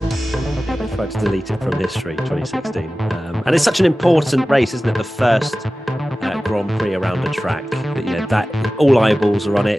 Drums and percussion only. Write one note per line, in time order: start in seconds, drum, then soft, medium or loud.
0.11 crash medium
0.34 cross-stick medium
1.26 cross-stick medium
1.72 cross-stick medium
1.84 cross-stick medium
2.18 cross-stick medium
3.11 cross-stick medium
3.57 cross-stick medium
3.69 cross-stick medium
4.03 cross-stick medium
4.95 cross-stick medium
5.41 cross-stick medium
5.53 cross-stick medium
5.88 cross-stick medium
6.46 cross-stick medium
6.80 cross-stick medium
7.26 cross-stick medium
7.38 cross-stick medium
7.72 cross-stick medium
8.64 cross-stick medium
9.11 cross-stick loud
9.22 cross-stick loud
9.57 cross-stick medium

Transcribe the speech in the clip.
Yeah, they've tried to delete it from history, 2016. Um, and it's such an important race, isn't it? The first uh, Grand Prix around a track. You know that all eyeballs are on it.